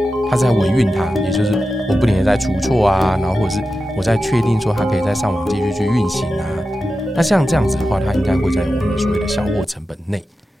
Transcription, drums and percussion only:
0.79 kendang low soft
1.16 kendang low medium
1.35 kendang slap soft
1.53 kendang high soft
1.73 kendang slap soft
1.92 kendang low medium
2.28 kendang low soft
2.64 kendang slap soft
2.64 kendang high soft
3.01 kendang slap soft
3.01 kendang high soft
3.73 kendang low soft
4.08 kendang low soft
4.25 kendang slap soft
4.43 kendang high soft
4.61 kendang slap soft
4.78 kendang high soft
4.78 kendang low medium
5.13 kendang slap soft
5.13 kendang low soft
5.47 kendang slap soft
5.47 kendang high soft
5.81 kendang slap soft
6.49 kendang slap soft
6.49 kendang low soft
6.81 kendang low soft
6.99 kendang slap soft
7.16 kendang high soft
7.65 kendang slap soft
7.80 kendang high soft
7.98 kendang slap soft
8.14 kendang high soft
8.80 kendang low soft
9.15 kendang low soft
9.46 kendang low soft

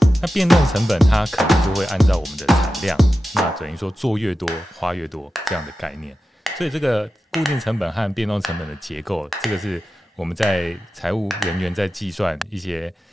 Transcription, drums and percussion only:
0.02 kick loud
0.02 shaker medium
0.15 closed hi-hat medium
0.15 shaker medium
0.27 open hi-hat medium
0.27 tambourine medium
0.27 shaker soft
0.40 closed hi-hat medium
0.40 shaker medium
0.51 kick loud
0.51 snare medium
0.51 clap loud
0.51 tambourine medium
0.51 shaker medium
0.65 closed hi-hat medium
0.65 shaker medium
0.76 open hi-hat medium
0.76 shaker medium
0.90 closed hi-hat medium
0.90 shaker medium
1.01 kick loud
1.01 tambourine medium
1.01 shaker medium
1.14 closed hi-hat medium
1.14 shaker medium
1.26 open hi-hat medium
1.26 tambourine soft
1.26 shaker medium
1.39 clap medium
1.39 closed hi-hat medium
1.39 shaker medium
1.50 kick loud
1.50 snare medium
1.50 clap loud
1.50 tambourine medium
1.50 shaker medium
1.64 closed hi-hat medium
1.64 shaker medium
1.75 open hi-hat medium
1.75 tambourine soft
1.75 shaker medium
1.89 closed hi-hat medium
1.89 shaker medium
2.00 kick loud
2.00 tambourine soft
2.00 shaker medium
2.13 closed hi-hat medium
2.13 shaker medium
2.25 open hi-hat medium
2.25 tambourine medium
2.25 shaker soft
2.38 closed hi-hat medium
2.38 shaker medium
2.49 kick loud
2.49 snare medium
2.49 clap loud
2.49 tambourine medium
2.49 shaker medium
2.63 closed hi-hat medium
2.63 shaker medium
2.75 open hi-hat medium
2.75 tambourine soft
2.75 shaker medium
2.88 closed hi-hat medium
2.88 shaker medium
2.99 kick loud
2.99 tambourine medium
2.99 shaker medium
3.13 closed hi-hat medium
3.13 shaker medium
3.24 open hi-hat medium
3.24 tambourine soft
3.24 shaker medium
3.38 clap medium
3.38 closed hi-hat medium
3.38 shaker medium
4.48 finger snap loud
5.36 finger snap medium
5.47 finger snap loud
6.46 finger snap loud
7.34 finger snap medium
7.46 finger snap loud
8.45 finger snap loud
9.33 finger snap medium
9.44 finger snap loud
10.43 finger snap loud
11.31 finger snap medium
11.42 finger snap loud

